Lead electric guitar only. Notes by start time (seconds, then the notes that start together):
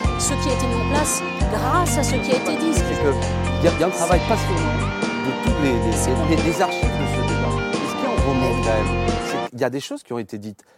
0.06 G4
0.30 F4
0.51 F4
1.88 F5
2.10 G5
2.32 G5
2.57 D5
2.80 C5
3.47 D5
4.38 C5
4.59 A#4
4.83 A#4
6.24 C6
6.38 G5
6.54 A#5
6.69 G5
6.85 D5
7.00 F5
7.13 D5
7.29 A#4
7.45 C5
7.58 A#4
7.74 F4
7.90 G4
8.05 F4
8.19 F4
9.06 F5
9.30 D5